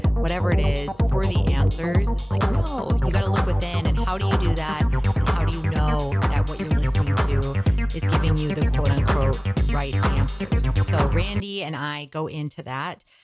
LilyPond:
<<
  \new Staff \with { instrumentName = "Acid bass" } { \clef bass \time 4/4 \key g \minor \tempo 4 = 126 g,16 bes16 r16 g,16 g16 g,16 r16 g16 bes16 c16 g,16 g,16 g16 g,16 r16 f16 | g,16 bes16 r16 g,16 g16 g,16 r16 g16 bes16 c16 g,16 g,16 g16 g,16 r16 g,16 | g,16 bes16 r16 g,16 g16 g,16 r16 g16 bes16 c16 g,16 g,16 g16 g,16 r16 g,16 | g,16 bes16 r16 g,16 g16 g,16 r16 g16 bes16 c16 g,16 g,16 g16 g,16 r16 g,16 |
g,16 bes16 r16 g,16 g16 g,16 r16 g16 bes16 c16 g,16 g,16 g16 g,16 r16 g,16 | g,16 bes16 r16 g,16 g16 g,16 r16 g16 bes16 c16 g,16 g,16 g16 g,16 r16 g,16 | }
  \new DrumStaff \with { instrumentName = "Drums" } \drummode { \time 4/4 bd8 hho8 bd8 hho8 bd8 hho16 bd16 <hho bd>8 hho8 | <hh bd>8 hho8 <hc hh bd>16 hh16 hho16 hh16 <hh bd>8 hho16 hh16 <hc hh bd>16 hh16 hho8 | <hh bd>8 hho8 <hc hh bd>16 hh16 hho16 hh16 <hh bd>8 hho16 <hh bd>16 <hc hho bd>16 hh16 hho8 | <hh bd>8 hho8 <hc hh bd>16 hh16 hho16 hh16 <hh bd>8 hho16 hh16 <hc hh bd>16 hh16 hho8 |
<hh bd>16 hh16 hho8 <hc hh bd>16 hh16 hho16 hh16 <hh bd>8 hho16 <hh bd>16 <hc hho bd>16 hh16 hho16 hh16 | <cymc hh bd>8 hho8 <hc hh bd>16 hh16 hho16 hh16 <hh bd>8 hho16 hh16 <hc hh bd>16 hh16 hho8 | }
>>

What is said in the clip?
whatever it is for the answers. It's like, no, you got to look within. And how do you do that? And how do you know that what you're listening to is giving you the quote unquote right answers? So, Randy and I go into that.